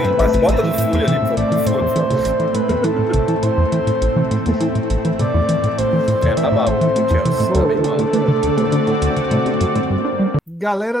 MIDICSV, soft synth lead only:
0, 0, Header, 1, 2, 480
1, 0, Start_track
1, 0, Key_signature, 0, "minor"
1, 0, Tempo, 588235
1, 397, Time_signature, 4, 2, 24, 8
1, 8477, End_track
2, 0, Start_track
2, 0, Title_t, "Soft synth lead"
2, 0, Program_c, 0, 80
2, 0, Note_on_c, 0, 71, 100
2, 395, Note_off_c, 0, 71, 0
2, 400, Note_on_c, 0, 76, 107
2, 1086, Note_off_c, 0, 76, 0
2, 1119, Note_on_c, 0, 74, 96
2, 1358, Note_on_c, 0, 72, 103
2, 1370, Note_off_c, 0, 74, 0
2, 2078, Note_on_c, 0, 71, 84
2, 2090, Note_off_c, 0, 72, 0
2, 2318, Note_on_c, 0, 69, 95
2, 2330, Note_off_c, 0, 71, 0
2, 2798, Note_on_c, 0, 72, 88
2, 2810, Note_off_c, 0, 69, 0
2, 3758, Note_off_c, 0, 72, 0
2, 4238, Note_on_c, 0, 74, 109
2, 4717, Note_on_c, 0, 72, 101
2, 4729, Note_off_c, 0, 74, 0
2, 5197, Note_on_c, 0, 76, 111
2, 5209, Note_off_c, 0, 72, 0
2, 5437, Note_on_c, 0, 72, 114
2, 5449, Note_off_c, 0, 76, 0
2, 6158, Note_on_c, 0, 69, 97
2, 6170, Note_off_c, 0, 72, 0
2, 7598, Note_off_c, 0, 69, 0
2, 8477, End_track
0, 0, End_of_file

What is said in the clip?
empate, bota no Folha ali, no Folha, por favor. É, tá mal o Chelsea. Tá, boa, tá bem tá mal. É, boa. Galera